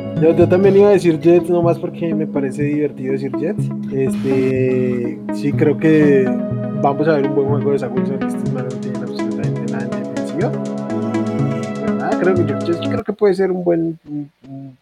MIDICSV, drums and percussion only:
0, 0, Header, 1, 2, 480
1, 0, Start_track
1, 0, Key_signature, 4, "minor"
1, 0, Tempo, 487805
1, 644, Time_signature, 4, 2, 24, 8
1, 12787, End_track
2, 0, Start_track
2, 0, Title_t, "Drums"
2, 8324, Note_on_c, 9, 42, 54
2, 8422, Note_off_c, 9, 42, 0
2, 8445, Note_on_c, 9, 42, 25
2, 8445, Note_on_c, 9, 61, 74
2, 8543, Note_off_c, 9, 42, 0
2, 8543, Note_off_c, 9, 61, 0
2, 8565, Note_on_c, 9, 42, 85
2, 8664, Note_off_c, 9, 42, 0
2, 8685, Note_on_c, 9, 42, 51
2, 8783, Note_off_c, 9, 42, 0
2, 8804, Note_on_c, 9, 42, 53
2, 8903, Note_off_c, 9, 42, 0
2, 8925, Note_on_c, 9, 42, 26
2, 8925, Note_on_c, 9, 61, 47
2, 9023, Note_off_c, 9, 42, 0
2, 9023, Note_off_c, 9, 61, 0
2, 9044, Note_on_c, 9, 42, 91
2, 9142, Note_off_c, 9, 42, 0
2, 9165, Note_on_c, 9, 42, 51
2, 9263, Note_off_c, 9, 42, 0
2, 9284, Note_on_c, 9, 42, 54
2, 9383, Note_off_c, 9, 42, 0
2, 9405, Note_on_c, 9, 42, 25
2, 9503, Note_off_c, 9, 42, 0
2, 9524, Note_on_c, 9, 42, 96
2, 9622, Note_off_c, 9, 42, 0
2, 9644, Note_on_c, 9, 42, 53
2, 9742, Note_off_c, 9, 42, 0
2, 9764, Note_on_c, 9, 42, 53
2, 9862, Note_off_c, 9, 42, 0
2, 9883, Note_on_c, 9, 42, 26
2, 9982, Note_off_c, 9, 42, 0
2, 10004, Note_on_c, 9, 42, 94
2, 10102, Note_off_c, 9, 42, 0
2, 10124, Note_on_c, 9, 42, 51
2, 10222, Note_off_c, 9, 42, 0
2, 10243, Note_on_c, 9, 42, 57
2, 10342, Note_off_c, 9, 42, 0
2, 10364, Note_on_c, 9, 42, 26
2, 10364, Note_on_c, 9, 61, 74
2, 10463, Note_off_c, 9, 42, 0
2, 10463, Note_off_c, 9, 61, 0
2, 10484, Note_on_c, 9, 42, 87
2, 10582, Note_off_c, 9, 42, 0
2, 10604, Note_on_c, 9, 42, 49
2, 10703, Note_off_c, 9, 42, 0
2, 10724, Note_on_c, 9, 42, 51
2, 10823, Note_off_c, 9, 42, 0
2, 10845, Note_on_c, 9, 42, 24
2, 10944, Note_off_c, 9, 42, 0
2, 10965, Note_on_c, 9, 42, 87
2, 11064, Note_off_c, 9, 42, 0
2, 11085, Note_on_c, 9, 42, 52
2, 11184, Note_off_c, 9, 42, 0
2, 11206, Note_on_c, 9, 42, 48
2, 11206, Note_on_c, 9, 61, 65
2, 11305, Note_off_c, 9, 42, 0
2, 11305, Note_off_c, 9, 61, 0
2, 11326, Note_on_c, 9, 42, 25
2, 11425, Note_off_c, 9, 42, 0
2, 11445, Note_on_c, 9, 42, 94
2, 11544, Note_off_c, 9, 42, 0
2, 11566, Note_on_c, 9, 42, 55
2, 11664, Note_off_c, 9, 42, 0
2, 11686, Note_on_c, 9, 42, 50
2, 11784, Note_off_c, 9, 42, 0
2, 11806, Note_on_c, 9, 42, 26
2, 11905, Note_off_c, 9, 42, 0
2, 11925, Note_on_c, 9, 42, 88
2, 12023, Note_off_c, 9, 42, 0
2, 12045, Note_on_c, 9, 42, 51
2, 12045, Note_on_c, 9, 61, 50
2, 12143, Note_off_c, 9, 42, 0
2, 12143, Note_off_c, 9, 61, 0
2, 12165, Note_on_c, 9, 42, 53
2, 12264, Note_off_c, 9, 42, 0
2, 12285, Note_on_c, 9, 42, 26
2, 12285, Note_on_c, 9, 61, 81
2, 12384, Note_off_c, 9, 42, 0
2, 12384, Note_off_c, 9, 61, 0
2, 12404, Note_on_c, 9, 42, 89
2, 12503, Note_off_c, 9, 42, 0
2, 12525, Note_on_c, 9, 42, 50
2, 12623, Note_off_c, 9, 42, 0
2, 12644, Note_on_c, 9, 42, 53
2, 12743, Note_off_c, 9, 42, 0
2, 12787, End_track
0, 0, End_of_file